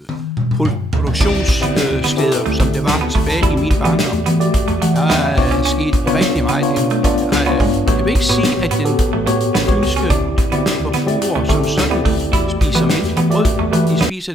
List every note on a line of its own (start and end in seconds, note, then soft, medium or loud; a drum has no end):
0.09 high tom medium
0.37 mid tom medium
0.51 mid tom medium
0.65 mid tom medium
0.93 floor tom medium
1.07 floor tom medium
1.20 1.42 D2 medium
1.20 1.58 C4 medium
1.20 1.29 D4 medium
1.20 1.58 E4 medium
1.20 1.58 G4 medium
1.20 1.59 D5 medium
1.20 kick loud
1.20 crash medium
1.35 closed hi-hat soft
1.48 muted clean electric guitar stroke soft
1.48 kick medium
1.48 closed hi-hat medium
1.61 1.74 D3 medium
1.61 1.71 B3 medium
1.61 2.12 C4 medium
1.61 2.12 E4 medium
1.61 2.12 G4 medium
1.61 2.13 D5 medium
1.61 closed hi-hat medium
1.76 snare loud
1.90 2.01 D2 medium
2.04 2.26 D3 medium
2.04 2.12 B3 medium
2.04 snare soft
2.04 closed hi-hat medium
2.17 2.55 C4 medium
2.17 2.55 E4 medium
2.17 2.56 G4 medium
2.17 2.56 A4 medium
2.17 closed hi-hat soft
2.32 muted clean electric guitar stroke soft
2.32 closed hi-hat medium
2.46 2.57 D2 medium
2.46 2.54 A3 medium
2.46 closed hi-hat soft
2.60 2.89 D3 medium
2.60 2.68 A3 medium
2.60 kick medium
2.60 closed hi-hat medium
2.74 closed hi-hat soft
2.87 3.09 D2 medium
2.87 3.14 A5 medium
2.87 muted clean electric guitar stroke soft
2.87 snare loud
3.01 3.10 B3 medium
3.15 3.37 D2 medium
3.15 3.23 A3 medium
3.15 3.28 B5 medium
3.15 kick medium
3.15 open hi-hat medium
3.28 3.55 A5 medium
3.28 snare soft
3.28 closed hi-hat soft
3.41 3.65 E2 medium
3.41 3.80 A3 medium
3.41 3.51 E4 medium
3.41 3.80 F#4 medium
3.41 3.80 G4 medium
3.41 3.80 D5 medium
3.41 kick loud
3.41 closed hi-hat medium
3.57 closed hi-hat soft
3.71 muted clean electric guitar stroke soft
3.71 kick medium
3.71 closed hi-hat medium
3.83 3.96 E3 medium
3.83 4.34 A3 medium
3.83 3.93 B3 medium
3.83 4.34 F#4 medium
3.83 4.35 G4 medium
3.83 4.35 D5 medium
3.83 closed hi-hat medium
3.99 snare loud
4.13 4.23 E2 medium
4.13 closed hi-hat soft
4.26 4.48 E3 medium
4.26 4.35 B3 medium
4.26 closed hi-hat medium
4.39 4.77 A3 medium
4.39 4.78 F#4 medium
4.39 4.78 G4 medium
4.39 4.78 D5 medium
4.39 closed hi-hat soft
4.54 muted clean electric guitar stroke soft
4.54 kick medium
4.54 closed hi-hat medium
4.68 4.79 E2 medium
4.68 4.76 A3 medium
4.68 closed hi-hat soft
4.82 5.12 E3 medium
4.82 4.90 A3 medium
4.82 4.95 F#5 medium
4.82 closed hi-hat medium
4.95 5.09 D5 medium
4.95 5.09 G5 medium
4.95 closed hi-hat soft
5.10 5.32 E2 medium
5.10 5.18 B3 medium
5.10 5.23 E5 medium
5.10 5.23 G5 medium
5.10 snare loud
5.24 5.50 G5 medium
5.37 5.81 C#2 loud
5.37 6.00 B3 medium
5.37 6.01 D4 medium
5.37 6.01 F4 medium
5.37 6.01 C#5 medium
5.37 5.64 D6 medium
5.37 muted clean electric guitar stroke soft
5.37 kick loud
5.37 open hi-hat medium
5.51 5.60 C#4 medium
5.51 closed hi-hat soft
5.65 5.74 C#4 medium
5.65 closed hi-hat medium
5.93 muted clean electric guitar stroke soft
5.93 kick medium
5.93 closed hi-hat medium
6.06 6.18 C#3 loud
6.06 6.57 B3 medium
6.06 6.16 B3 medium
6.06 6.57 D4 medium
6.06 6.57 F4 medium
6.06 6.58 C#5 medium
6.06 closed hi-hat medium
6.21 snare loud
6.35 6.46 C#2 medium
6.35 closed hi-hat soft
6.49 6.71 C#3 loud
6.49 6.57 B3 medium
6.49 closed hi-hat medium
6.62 7.00 B3 medium
6.62 7.00 D4 medium
6.62 7.00 F4 medium
6.62 7.01 C#5 medium
6.62 closed hi-hat medium
6.76 6.98 B2 medium
6.76 muted clean electric guitar stroke soft
6.76 closed hi-hat medium
6.90 6.99 A3 medium
6.90 closed hi-hat soft
7.03 7.13 A3 medium
7.03 7.42 B3 medium
7.03 7.42 D4 medium
7.03 7.42 F4 medium
7.03 7.42 D5 medium
7.03 kick medium
7.03 closed hi-hat medium
7.18 closed hi-hat soft
7.32 7.54 C#2 medium
7.32 muted clean electric guitar stroke soft
7.32 snare loud
7.45 7.84 B3 medium
7.45 7.55 B3 medium
7.45 7.84 D4 medium
7.45 7.84 F4 medium
7.45 7.84 C#5 medium
7.45 closed hi-hat soft
7.60 7.82 G1 medium
7.60 7.69 G#3 medium
7.60 kick medium
7.60 open hi-hat medium
7.74 closed hi-hat soft
7.87 8.10 A1 medium
7.87 7.97 A3 medium
7.87 8.25 B3 medium
7.87 8.26 F#4 medium
7.87 8.26 G4 medium
7.87 8.26 C#5 medium
7.87 kick loud
7.87 closed hi-hat medium
8.15 muted clean electric guitar stroke soft
8.15 kick medium
8.15 closed hi-hat medium
8.29 8.40 A2 loud
8.29 8.80 B3 medium
8.29 8.38 B3 medium
8.29 8.80 F#4 medium
8.29 8.80 G4 medium
8.29 8.80 C#5 medium
8.29 closed hi-hat medium
8.43 snare loud
8.57 8.68 A1 medium
8.71 8.93 A2 medium
8.71 8.80 B3 medium
8.71 closed hi-hat medium
8.84 9.23 B3 medium
8.84 9.23 F#4 medium
8.84 9.23 G4 medium
8.84 9.23 A4 medium
8.84 closed hi-hat soft
8.99 muted clean electric guitar stroke soft
8.99 kick medium
8.99 closed hi-hat medium
9.13 9.24 A1 medium
9.13 9.22 A3 medium
9.26 9.49 A2 medium
9.26 9.35 A3 medium
9.26 9.64 B3 medium
9.26 9.64 F#4 medium
9.26 9.64 G4 medium
9.26 9.65 C#5 medium
9.26 closed hi-hat medium
9.41 closed hi-hat soft
9.55 9.77 A1 medium
9.55 9.63 B3 medium
9.55 snare loud
9.67 10.06 B3 medium
9.67 10.06 F#4 medium
9.67 10.06 G4 medium
9.67 10.06 C#5 medium
9.67 kick medium
9.67 closed hi-hat soft
9.83 10.05 C#2 medium
9.83 muted clean electric guitar stroke soft
9.83 open hi-hat medium
9.96 10.05 C#4 medium
9.96 closed hi-hat soft
10.09 10.32 D2 medium
10.09 10.48 C4 medium
10.09 10.19 D4 medium
10.09 10.48 E4 medium
10.09 10.48 G4 medium
10.09 10.48 D5 medium
10.09 kick loud
10.09 closed hi-hat medium
10.38 muted clean electric guitar stroke soft
10.38 kick medium
10.38 closed hi-hat medium
10.51 10.63 D3 medium
10.51 10.61 B3 medium
10.51 11.02 C4 medium
10.51 11.02 E4 medium
10.51 10.59 F#4 medium
10.51 11.03 D5 medium
10.51 closed hi-hat medium
10.58 11.06 G4 medium
10.66 snare loud
10.80 10.91 D2 medium
10.94 11.16 D3 medium
10.94 11.03 B3 medium
10.94 snare soft
10.94 closed hi-hat medium
11.07 11.45 C4 medium
11.07 11.45 E4 medium
11.07 11.45 G4 medium
11.07 11.46 D5 medium
11.07 closed hi-hat soft
11.22 muted clean electric guitar stroke soft
11.22 closed hi-hat medium
11.35 11.47 D2 medium
11.35 11.44 A3 medium
11.48 11.79 D3 medium
11.48 11.58 A3 medium
11.48 11.87 C4 medium
11.48 11.87 E4 medium
11.48 11.87 G4 medium
11.48 11.87 A4 medium
11.48 kick medium
11.48 closed hi-hat medium
11.63 closed hi-hat soft
11.78 11.99 D2 medium
11.78 muted clean electric guitar stroke soft
11.78 snare loud
11.90 12.00 B3 medium
11.90 12.28 C4 medium
11.90 12.29 E4 medium
11.90 12.29 G4 medium
11.90 12.29 D5 medium
11.90 closed hi-hat soft
12.05 12.28 D2 medium
12.05 12.14 A3 medium
12.05 kick medium
12.05 open hi-hat medium
12.20 closed hi-hat soft
12.32 12.55 E2 medium
12.32 12.70 A3 medium
12.32 12.42 E4 medium
12.32 12.70 F#4 medium
12.32 12.71 G4 medium
12.32 12.71 D5 medium
12.32 kick loud
12.32 closed hi-hat medium
12.61 muted clean electric guitar stroke soft
12.61 kick medium
12.61 closed hi-hat medium
12.74 12.86 E3 medium
12.74 13.25 A3 medium
12.74 12.84 B3 medium
12.74 13.25 F#4 medium
12.74 13.25 G4 medium
12.74 13.25 B4 medium
12.74 closed hi-hat medium
12.90 snare loud
13.03 13.14 E2 medium
13.03 snare soft
13.03 closed hi-hat soft
13.17 13.39 E3 loud
13.17 13.26 B3 medium
13.17 closed hi-hat medium
13.30 13.68 A3 medium
13.30 13.68 F#4 medium
13.30 13.68 G4 medium
13.30 13.69 D5 medium
13.30 closed hi-hat medium
13.45 muted clean electric guitar stroke soft
13.45 kick medium
13.45 closed hi-hat medium
13.59 13.70 E2 medium
13.59 13.67 A3 medium
13.71 14.02 E3 medium
13.71 14.10 A3 medium
13.71 13.81 A3 medium
13.71 14.10 F#4 medium
13.71 14.10 G4 medium
13.71 14.10 B4 medium
13.71 closed hi-hat medium
13.87 closed hi-hat soft
14.01 14.10 E2 medium
14.01 14.09 B3 medium
14.01 snare loud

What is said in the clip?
pro- produktionssteder, som det var tilbage i min barndom. Der er sket rigtig meget. Det er en- Der er, øh, jeg vil ikke sige, at den fynske forbruger som sådan spiser mindre brød. De spiser